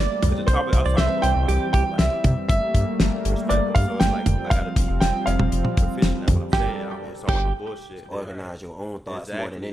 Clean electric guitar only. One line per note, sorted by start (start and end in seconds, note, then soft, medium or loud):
0.00 0.33 D5 medium
0.48 0.57 C5 loud
0.86 0.95 D5 medium
0.98 1.16 C5 medium
1.23 1.32 C5 medium
1.48 1.67 G4 medium
1.74 1.83 G4 medium
6.53 6.67 G4 medium
7.29 7.52 G4 medium